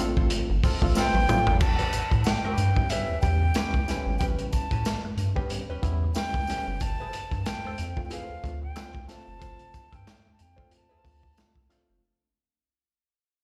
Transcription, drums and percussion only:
0.17 kick
0.30 closed hi-hat
0.64 kick, open hi-hat, tambourine
0.82 kick
0.95 snare, tambourine
1.15 high tom
1.29 mid tom, tambourine
1.47 floor tom
1.60 kick, crash, tambourine
1.79 closed hi-hat
1.93 closed hi-hat, tambourine
2.11 kick, closed hi-hat
2.24 snare, closed hi-hat, tambourine
2.58 closed hi-hat, tambourine
2.76 kick
2.89 closed hi-hat, tambourine
3.22 kick, closed hi-hat, tambourine
3.54 snare, closed hi-hat, tambourine
3.74 kick
3.88 snare, closed hi-hat, tambourine
4.21 kick, closed hi-hat, tambourine
4.39 closed hi-hat
4.53 kick, closed hi-hat, tambourine
4.71 kick, closed hi-hat
4.85 snare, closed hi-hat, tambourine
5.18 closed hi-hat, tambourine
5.36 kick
5.50 closed hi-hat, tambourine
5.83 kick, closed hi-hat, tambourine
6.15 snare, closed hi-hat, tambourine
6.34 kick
6.47 snare, closed hi-hat, tambourine
6.80 kick, closed hi-hat, tambourine
7.13 closed hi-hat, tambourine
7.31 kick, closed hi-hat
7.46 snare, closed hi-hat, tambourine
7.78 closed hi-hat, tambourine
7.97 kick
8.10 closed hi-hat, tambourine
8.44 kick, closed hi-hat
8.76 snare, closed hi-hat, tambourine
8.95 kick
9.09 snare, closed hi-hat, tambourine
9.42 kick, closed hi-hat, tambourine
9.59 closed hi-hat
9.74 kick, closed hi-hat, tambourine
9.93 kick, closed hi-hat
10.07 snare, closed hi-hat, tambourine
10.39 closed hi-hat, tambourine
10.58 kick
10.71 closed hi-hat
11.05 kick, open hi-hat, tambourine
11.23 kick
11.37 snare, closed hi-hat, tambourine
11.56 kick
11.70 snare, closed hi-hat, tambourine

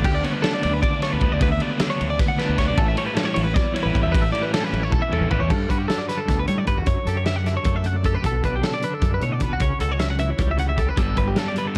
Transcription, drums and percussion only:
0.04 kick, crash
0.24 ride
0.44 snare, ride
0.63 ride
0.83 kick, ride
1.02 snare, ride
1.21 kick, ride
1.41 kick, ride
1.60 ride
1.79 snare, ride
2.01 ride
2.19 kick, snare, ride
2.39 snare, ride
2.58 kick, snare, ride
2.77 kick, ride
2.97 ride
3.16 snare, ride
3.36 ride
3.56 kick, snare, ride
3.76 ride
3.95 kick, ride
4.14 kick, ride
4.35 ride
4.54 snare, ride
4.73 ride
4.92 kick, high tom
5.13 mid tom
5.31 floor tom
5.50 kick, crash
5.70 kick, closed hi-hat
5.89 snare, closed hi-hat
6.09 snare, closed hi-hat
6.28 kick, snare, closed hi-hat
6.47 closed hi-hat
6.67 kick, closed hi-hat
6.86 kick, closed hi-hat
7.07 closed hi-hat
7.25 snare, closed hi-hat
7.46 snare, closed hi-hat
7.64 kick, closed hi-hat
7.84 closed hi-hat
8.04 kick, closed hi-hat
8.24 kick, closed hi-hat
8.44 kick, closed hi-hat
8.63 snare, closed hi-hat
8.82 closed hi-hat
9.01 kick, closed hi-hat
9.21 closed hi-hat
9.40 kick, closed hi-hat
9.60 kick, closed hi-hat
9.80 closed hi-hat
9.99 snare, closed hi-hat
10.19 closed hi-hat
10.38 kick, closed hi-hat
10.58 closed hi-hat
10.78 kick, closed hi-hat
10.97 kick, closed hi-hat
11.17 kick, closed hi-hat
11.36 snare, closed hi-hat
11.56 closed hi-hat

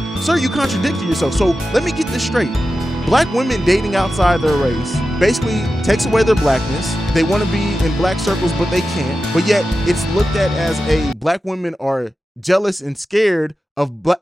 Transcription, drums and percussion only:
0.16 closed hi-hat
0.64 snare, closed hi-hat
1.12 closed hi-hat
1.35 kick
1.60 closed hi-hat
2.07 closed hi-hat
2.55 kick
2.79 snare
4.22 kick
4.46 snare
4.94 high tom
5.42 mid tom
5.65 mid tom
5.89 floor tom
6.13 floor tom
6.37 kick, crash
6.85 ride
7.09 kick
7.32 ride
7.79 kick, ride
8.27 snare, ride
8.76 ride
9.23 ride
9.72 kick, ride
10.19 kick, ride
10.67 ride
10.91 kick

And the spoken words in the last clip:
Sir, you contradicted yourself. So let me get this straight. Black women dating outside their race basically takes away their blackness. They want to be in black circles, but they can't. But yet it's looked at as a black women are jealous and scared of black